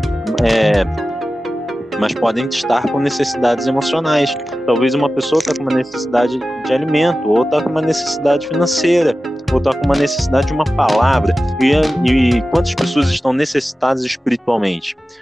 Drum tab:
HH |x-x-x-x---------|----------------|----------------|----------------|
CP |----x-----------|----------------|----------------|----------------|
SD |----o-----------|----------------|----------------|----------------|
BD |o--o--o---------|----------------|----------------|----------------|

HH |----------------|x-x-x-x-x-x-x-x-|x-x-x-x-x-x-x-x-|
CP |----------------|----x-------x---|----x-------x---|
SD |----------------|----o-------o---|----o-------o---|
BD |----------------|o--o--o-o-o-----|o--o--o-o-o-----|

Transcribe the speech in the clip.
é, mas podem estar com necessidades emocionais. Talvez uma pessoa está com uma necessidade de alimento, ou está com uma necessidade financeira, ou está com uma necessidade de uma palavra. E, e quantas pessoas estão necessitadas espiritualmente?